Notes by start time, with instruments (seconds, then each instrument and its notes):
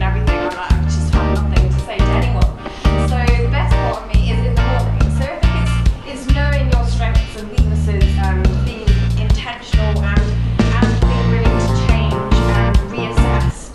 Already playing: fingered electric bass A#1
0.27 clean electric guitar D4 F4 A4 D5, kick, closed hi-hat
0.51 closed hi-hat
0.70 fingered electric bass D#2, kick, closed hi-hat
1.13 fingered electric bass D2, clean electric guitar A#3 D#4 G4 D5, kick, cross-stick, closed hi-hat
1.35 closed hi-hat
1.56 fingered electric bass C2, kick, cross-stick, closed hi-hat
1.79 closed hi-hat
1.99 fingered electric bass A#1, clean electric guitar A#3 D#4 G4 D5, kick, closed hi-hat
2.22 closed hi-hat
2.42 kick, closed hi-hat
2.66 muted clean electric guitar stroke
2.85 fingered electric bass D2, clean electric guitar A#3 D#4 G4 D5, kick, closed hi-hat
3.08 closed hi-hat
3.27 fingered electric bass A#1, kick, cross-stick, closed hi-hat
3.71 clean electric guitar A#3 D#4 G4 D5, kick, closed hi-hat
3.93 closed hi-hat
4.14 fingered electric bass A#1, kick, closed hi-hat
4.57 fingered electric bass A1, clean electric guitar A#3 F4 A4 D5, kick, closed hi-hat
4.79 closed hi-hat
5.01 fingered electric bass D2, kick, cross-stick, closed hi-hat
5.22 closed hi-hat
5.43 fingered electric bass A#1, clean electric guitar A#3 F4 A4 D5, kick, closed hi-hat
5.66 clean electric guitar A#3 F4 A4 D5, closed hi-hat
5.86 kick, closed hi-hat
6.29 fingered electric bass C2, clean electric guitar A#3 F4 A4 D5, kick, closed hi-hat
6.52 closed hi-hat
6.72 fingered electric bass A#1, kick, cross-stick, closed hi-hat
7.15 clean electric guitar A#3 F4 A4 D5, kick, closed hi-hat
7.38 closed hi-hat
7.58 fingered electric bass D#2, kick, closed hi-hat
8.01 fingered electric bass D2, clean electric guitar D4 G4 A#4 D5, kick, closed hi-hat
8.23 closed hi-hat
8.45 fingered electric bass C2, kick, cross-stick, closed hi-hat
8.67 closed hi-hat
8.87 fingered electric bass A#1, clean electric guitar D4 G4 A#4 D5, kick, closed hi-hat
9.10 closed hi-hat
9.30 kick, closed hi-hat
9.53 muted clean electric guitar stroke
9.72 fingered electric bass D2, clean electric guitar D4 G4 A#4 D5, kick, closed hi-hat
9.96 closed hi-hat
10.17 fingered electric bass A#1, kick, snare
10.59 fingered electric bass A1, clean electric guitar D4 G4 A#4 D5, snare
10.82 snare
11.02 fingered electric bass A#1, clav A#2, kick, crash
11.25 tonewheel organ A#2 F3
11.45 fingered electric bass A1, clav C3, tonewheel organ A3 A#3 D4, clean electric guitar A#3 F4 A4 D5, kick, cross-stick, open hi-hat
11.68 tonewheel organ A#2 F3, clav C3, closed hi-hat
11.89 fingered electric bass D2, clav A#2, kick, cross-stick, closed hi-hat
12.11 tonewheel organ A#2 F3, clav C3, closed hi-hat
12.31 fingered electric bass A#1, clav D3, tonewheel organ A3 A#3 D4, clean electric guitar A#3 F4 A4 D5, kick, open hi-hat
12.54 tonewheel organ A#2 F3, clean electric guitar A#3 F4 A4 D5, closed hi-hat
12.74 kick, closed hi-hat
12.97 tonewheel organ A#2 F3, clav A#2
13.17 fingered electric bass C2, clav A#2, tonewheel organ A3 A#3 D4, clean electric guitar A#3 F4 A4 D5, kick, closed hi-hat
13.40 tonewheel organ A#2 F3, closed hi-hat